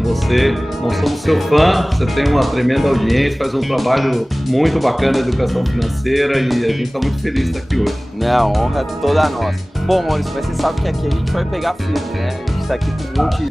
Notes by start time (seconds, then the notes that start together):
0.04 E1 E3 G#3 A#3 C#4, open hi-hat
0.22 F1 E3 A#3 D#4 G#4, kick, closed hi-hat
0.38 F#1 E3 G#3 A#3 D#4 G#4, kick, closed hi-hat
0.56 muted clean electric guitar stroke, closed hi-hat
0.72 muted clean electric guitar stroke, muted slap bass stroke, closed hi-hat
0.90 F#2 E3 A#3 D#4 G#4, closed hi-hat
1.06 muted clean electric guitar stroke, muted slap bass stroke, snare, closed hi-hat, tambourine
1.23 F#2 E3 G#3 A#3 C#4, muted clean electric guitar stroke, closed hi-hat
1.39 E3 A#3 D#4 G#4, closed hi-hat
1.57 F#1, muted clean electric guitar stroke, kick, snare, closed hi-hat
1.74 closed hi-hat
1.91 G#1, muted clean electric guitar stroke, kick, snare, closed hi-hat
2.06 E3 G#3 A#3 D#4 G#4, snare, closed hi-hat
2.25 E1, muted clean electric guitar stroke, kick, closed hi-hat
2.41 muted clean electric guitar stroke, snare, closed hi-hat, tambourine
2.59 muted clean electric guitar stroke, closed hi-hat
2.75 F#1 E3 G#3 A#3 C#4 D#4 G#4, open hi-hat
2.94 C2, closed hi-hat
3.10 C#2, kick, closed hi-hat
3.28 closed hi-hat
3.44 muted slap bass stroke, closed hi-hat
3.61 C#3, closed hi-hat
3.78 muted slap bass stroke, snare, closed hi-hat
3.96 C#3
4.13 closed hi-hat
4.30 C#2, snare, closed hi-hat
4.46 closed hi-hat
4.64 C#2, snare
4.81 snare, closed hi-hat
4.98 B1, closed hi-hat
5.14 snare, closed hi-hat
5.32 C#2, kick, closed hi-hat
5.48 B1, closed hi-hat
5.66 C2, kick, closed hi-hat
5.82 C#2, kick, closed hi-hat
6.16 muted slap bass stroke, closed hi-hat
6.34 C#3, closed hi-hat
6.51 muted slap bass stroke, snare, closed hi-hat
6.68 C#3, closed hi-hat
6.85 closed hi-hat
7.02 C#2, kick, snare, closed hi-hat
7.18 closed hi-hat
7.36 E2, kick, snare
7.53 snare, closed hi-hat
7.70 B1, kick, closed hi-hat
7.86 snare, closed hi-hat
8.21 C#2, closed hi-hat
8.39 F1, closed hi-hat
8.54 F#1 E3 G#3 A#3 D#4, kick, closed hi-hat
8.73 closed hi-hat
8.89 muted slap bass stroke, closed hi-hat
9.07 F#2, closed hi-hat
9.23 muted slap bass stroke, snare, closed hi-hat
9.41 F#2, closed hi-hat
9.58 closed hi-hat
9.75 F#1 E3 G#3 A#3 F#4, closed hi-hat
9.91 closed hi-hat
10.09 F#1, snare, closed hi-hat
10.25 E3 G#3 A#3 D#4, snare, closed hi-hat
10.43 E1, closed hi-hat
10.59 E3 G#3 A#3 D#4, snare, closed hi-hat
10.78 F#1, kick, closed hi-hat
10.93 E1 E3 G#3 A#3 D#4, closed hi-hat
11.11 F1, kick, closed hi-hat
11.27 F#1 E3 G#3 A#3 F#4, kick, closed hi-hat
11.45 E3 G#3 A#3 D#4
11.61 muted slap bass stroke, closed hi-hat
11.79 F#2 E3 G#3 A#3 C#4, closed hi-hat
11.95 muted slap bass stroke, snare, closed hi-hat
12.14 F#2
12.29 G#4 C#5, closed hi-hat
12.47 F#1 E4 A#4, kick, snare, closed hi-hat
12.63 D#4 G#4, closed hi-hat
12.81 G#1, kick, snare, closed hi-hat
12.98 C#4 F#4, snare, closed hi-hat
13.15 E1 A#3 E4, kick, closed hi-hat
13.32 kick, crash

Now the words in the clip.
você. Nós somos seu fã, você tem uma tremenda audiência, faz um trabalho muito bacana na educação financeira e a gente está muito feliz de estar aqui hoje. Não, honra é toda nossa. Bom, Maurício, mas você sabe que aqui a gente vai pegar firme, né? A gente está aqui com um monte de